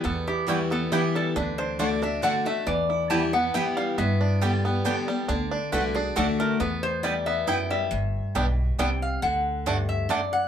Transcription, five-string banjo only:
\new Staff \with { instrumentName = "Five-string banjo" } { \time 3/4 \key e \minor \tempo 4 = 137 <g b>8 e'8 g8 b8 e'8 g8 | d'8 d'8 d'8 d'8 d'8 a8 | e8 e'8 g'8 b8 e'8 g8 | b8 d'8 g8 b8 d'8 g8 |
d'8 d'8 d'8 d'8 d'8 a8 | b4 g8 b8 e'8 g8 | r4 <g b d'>8 r8 <g b d'>8 r8 | r4 <a d'>8 r8 <a d'>8 r8 | }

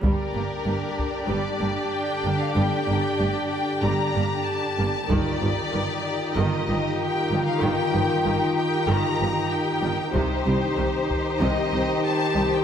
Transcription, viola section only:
\new Staff \with { instrumentName = "Viola section" } { \clef bass \time 4/4 \key g \minor \tempo 4 = 95 << { d'1~ | d'1 | ees'1~ | ees'1 |
ees'1 | } \\ { g8 bes8 bes8 r8 g8 bes8 r8 bes8 | g8 bes8 a8 r8 g8 bes8 r8 bes8 | ees8 f8 ees8 r8 ees8 f8 r8 f8 | ees8 f8 ees8 r8 ees8 f8 r8 f8 |
c8 g8 ees8 r8 c8 g8 r8 g8 | } >> }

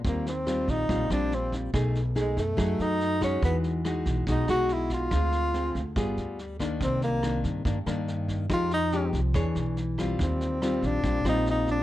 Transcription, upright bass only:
\new Staff \with { instrumentName = "Upright bass" } { \clef bass \time 4/4 \key ees \major \tempo 4 = 142 ees,4. bes,,8 bes,,8 bes,,4. | b,,4. fis,8 fis,8 fis,4. | e,4. b,,8 b,,8 b,,4. | d,4. d,8 g,,8 d,4. |
c,4. g,8 g,8 g,4. | f,4. c,8 e,8 b,,4. | ees,4. bes,,8 bes,,8 bes,,4. | }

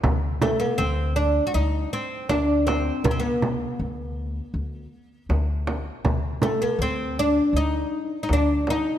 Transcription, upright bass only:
\new Staff \with { instrumentName = "Upright bass" } { \clef bass \time 4/4 \tempo 4 = 80 d,4 d,4 d,8 r8 d,4 | d,4 d,4 d,8 r8 d,4 | d,4 d,4 d,8 r8 d,4 | }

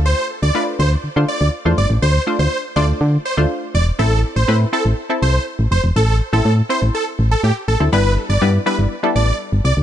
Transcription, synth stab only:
\new Staff \with { instrumentName = "Synth stab" } { \time 4/4 \key a \minor \tempo 4 = 122 <a d' f' c''>8. r16 <a d' f' b'>4 r16 <a d' f' c''>8. r16 <a d' f' c''>8.~ | <a d' f' c''>16 r16 <a d' f' c''>8. r16 <a d' f' c''>4 r16 <a d' f' c''>4 r16 | <c' e' a'>8. r16 <c' e' b'>8 <c' e' a'>8 r16 <c' e' a'>4. r16 | r8. <c' e' a'>8 r16 <c' e' c''>4. r8. <c' e' a'>16 |
<g b d' e' b'>8. r16 <g b d' e' b'>8 <g b d' e' b'>8 r16 <g b d' e' a'>4. r16 | }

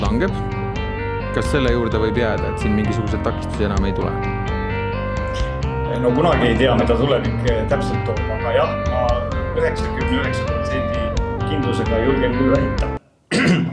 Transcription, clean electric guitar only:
\new Staff \with { instrumentName = "Clean electric guitar" } { \clef bass \time 4/4 \key g \minor \tempo 4 = 130 g,8 g8 bes8 g'8 d'8 bes8 g8 f8 | f8 f8 a8 g'8 c'8 a8 f8 a8 | g,8 g8 bes8 g'8 d'8 bes8 g8 c8 | c8 ees8 g8 g'4 g8 ees8 g8 |
g,8 g8 bes8 g'8 d'8 bes8 g8 f8 | f8 f8 a8 g'8 c'8 a8 f8 a8 | g,8 g8 bes8 g'8 d'8 bes8 g8 c8 | }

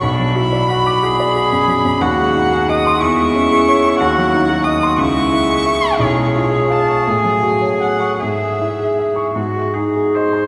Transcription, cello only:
\new Staff \with { instrumentName = "Cello" } { \time 6/8 \key b \dorian \tempo 4. = 59 d'8 e'8 fis'8 gis'4. | \key cis \minor fis'4. e'4. | ges'4. e'4. | gis'2. |
gis'4. fis'8 gis'8 bis'8 | }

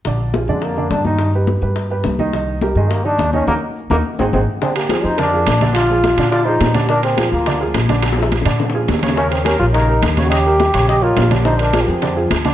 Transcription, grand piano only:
\new Staff \with { instrumentName = "Grand piano" } { \time 4/4 \key bes \mixolydian \tempo 4 = 211 <d d' d''>4 <f f' aes'>8 <d d' d''>4 <d d' d''>4 <ees ees' ees''>8~ | <ees ees' ees''>8 <g g' b'>4 <g g' b'>4 <g g' b'>4 <dis dis' dis''>8 | <ees ees' ees''>4 <g g' bes'>8 <ees ees' ees''>4 <ees ees' ees''>4 <ees ees' ees''>8 | <ees' ges' bes'>8 r4 <ees' ges' bes'>8 r8 <ees' ges' aes'>8 <ees' ges' aes'>8 r8 |
<d d' d''>4 <f f' aes'>4 <d d' d''>8 <f f' aes'>4 <d d' d''>8~ | <d d' d''>8 <f f' aes'>4 <d d' d''>4 <f f' aes'>4 <d d' d''>8 | <d d' d''>4 <f f' aes'>4 <d d' d''>8 <f f' aes'>4 <d d' d''>8~ | <d d' d''>8 <f f' aes'>4 <d d' d''>4 <f f' aes'>4 <des des' des''>8 |
<des des' des''>4 <g g' bes'>4 <des des' des''>8 <g g' bes'>4 <des des' des''>8~ | <des des' des''>8 <g g' bes'>4 <des des' des''>4 <g g' bes'>4 <d d' d''>8 | <d d' d''>4 <f f' aes'>4 <d d' d''>8 <f f' aes'>4 <d d' d''>8 | }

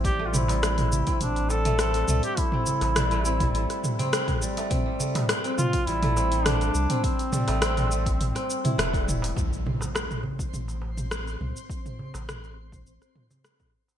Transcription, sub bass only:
\new Staff \with { instrumentName = "Sub bass" } { \clef bass \time 4/4 \key a \minor \tempo 4 = 103 a,,4.~ a,,16 r16 a,,4. c,16 r16 | r8. a,,4~ a,,16 a,,16 r4. r16 | r2 a,,4. c,16 r16 | r8. a,,4~ a,,16 a,,16 r8. e,,4 |
r2 a,,4. c,16 r16 | r8. a,,4~ a,,16 a,,16 r4. r16 | }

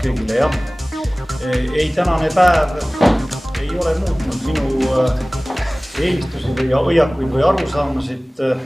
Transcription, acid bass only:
\new Staff \with { instrumentName = "Acid bass" } { \clef bass \time 4/4 \key c \minor \tempo 4 = 119 c16 c16 bes,16 c'16 c16 c'16 c16 ees'16 g16 c16 c16 c'16 c16 c'16 r8 | c16 c16 bes,16 c'16 c16 c'16 c16 ees'16 g16 c16 c16 c'16 c16 c'16 r8 | c16 c16 bes,16 c'16 c16 c'16 c16 ees'16 g16 c16 c16 c'16 c16 c'16 r8 | c16 c16 bes,16 c'16 c16 c'16 c16 ees'16 g16 c16 c16 c'16 c16 c'16 r8 | }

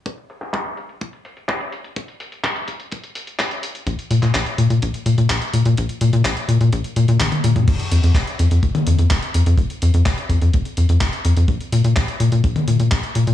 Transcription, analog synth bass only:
\new Staff \with { instrumentName = "Analog synth bass" } { \clef bass \time 4/4 \key bes \dorian \tempo 4 = 126 r1 | r1 | bes,,16 r16 bes,16 bes,16 bes,,16 r16 bes,16 bes,16 bes,,16 r16 bes,16 bes,16 bes,,16 r16 bes,16 bes,16 | bes,,16 r16 bes,16 bes,16 bes,,16 r16 bes,16 bes,16 bes,,16 r16 bes,16 bes,16 bes,,16 r16 bes,16 bes,16 |
f,,16 r16 f,16 f,16 f,,16 r16 f,16 f,16 f,,16 r16 f,16 f,16 f,,16 r16 f,16 f,16 | f,,16 r16 f,16 f,16 f,,16 r16 f,16 f,16 f,,16 r16 f,16 f,16 f,,16 r16 f,16 f,16 | bes,,16 r16 bes,16 bes,16 bes,,16 r16 bes,16 bes,16 bes,,16 r16 bes,16 bes,16 bes,,16 r16 bes,16 bes,16 | }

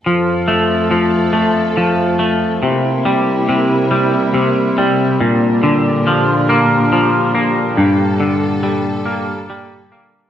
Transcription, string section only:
\new Staff \with { instrumentName = "String section" } { \clef bass \time 6/8 \key f \major \tempo 4. = 47 << { <f, a'>2. | <c e'>2. | <bes, d'>2. | <bes, a'>2. | } \\ { r2. | bes2. | g2.~ | g2. | } >> }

